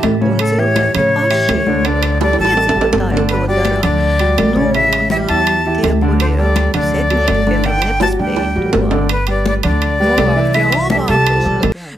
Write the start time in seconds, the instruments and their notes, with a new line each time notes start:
Already playing: grand piano E3 E4 G4
0.03 upright bass A2, high conga, high timbale, low timbale
0.21 grand piano C#3 C#4 C#5, high conga
0.39 flute A4, high conga, high timbale
0.58 grand piano E3 E4 G4, flute C#5, high conga
0.76 high conga, high timbale, low timbale
0.94 upright bass A2, grand piano C#3 C#4 C#5, flute C#5, low conga, high timbale
1.12 high conga
1.30 grand piano E3 E4 G4, high conga, high timbale
1.48 upright bass D2, high conga, high timbale, low timbale
1.66 grand piano D3 D4 D5, high conga
1.84 grand piano D3 D4 D5, flute D5, high conga, high timbale
2.03 high conga, high timbale
2.21 grand piano G3 G4 A4, flute D5, high conga, high timbale
2.33 high timbale
2.38 upright bass A1, grand piano G3 G4 A4, flute A5, high conga
2.45 high timbale
2.57 high conga, low timbale
2.69 low timbale
2.74 upright bass A1, grand piano G3 G4 A4, high conga
2.81 low timbale
2.92 upright bass G1, high conga, low timbale
3.10 grand piano D3 D4 D5, high conga
3.17 low timbale
3.29 flute B4, high timbale
3.47 grand piano G3 F#4 G4, flute D5, high conga
3.65 high conga, high timbale, low timbale
3.83 upright bass D2, grand piano D3 D4 D5, flute D5, low conga, high timbale
4.02 high conga
4.19 grand piano G3 F#4 G4, high conga, high timbale
4.38 upright bass A1, high conga, high timbale, low timbale
4.56 grand piano C#3 C#4 C#5, high conga
4.74 grand piano C#3 C#4 C#5, flute E5, high conga, high timbale
4.92 high conga, high timbale
5.10 grand piano E3 E4 G4, flute E5, high conga, low timbale
5.28 upright bass E2, grand piano E3 E4 G4, flute A5, high conga, high timbale
5.46 high conga, high timbale
5.65 grand piano E3 E4 G4, high conga
5.83 upright bass D2, high conga, high timbale, low timbale
6.01 grand piano D3 D4 D5, high conga
6.19 flute C5, high conga, high timbale
6.38 grand piano G3 G4 A4, flute D5, high conga
6.56 high conga, high timbale, low timbale
6.74 upright bass D2, grand piano D3 D4 D5, flute D5, low conga, high timbale
6.92 high conga, low conga
7.10 grand piano F#3 F#4 A4, high conga, high timbale
7.28 upright bass G1, high conga, high timbale, low timbale
7.47 grand piano D3 D4 D5, high conga
7.64 grand piano D3 D4 D5, flute G5, high timbale
7.82 high conga, high timbale
8.00 grand piano F#3 F#4 G4, flute A5, high conga, high timbale
8.19 upright bass D2, grand piano G3 D4 G4, flute G5, high conga
8.36 high conga, high timbale
8.55 upright bass A1, grand piano G3 F#4 G4, high conga
8.73 upright bass G1, high conga, low timbale
8.91 grand piano D3 D4 D5, high conga, low timbale
9.09 flute B4, high conga, high timbale
9.27 grand piano G3 G4 B4, flute D5, high conga, high timbale
9.45 flute D5, high conga, low timbale
9.63 upright bass D2, grand piano D3 D4 D5, flute D5, high conga, low conga, high timbale
9.82 high conga, high timbale
9.99 grand piano G3 G4 B4, high conga
10.17 upright bass C2, high conga, high timbale, low timbale
10.36 grand piano E3 E4 E5
10.54 grand piano E3 E4 E5, flute E5, high conga, high timbale
10.72 high conga, high timbale
10.90 grand piano G3 G4 A4, flute E5, high conga, low timbale
11.08 upright bass C2, grand piano G3 G4 A4, flute A5, high conga, high timbale
11.26 high conga, high timbale
11.44 upright bass B1, grand piano G3 G4 A4, high conga
11.62 upright bass A1, high conga, high timbale, low timbale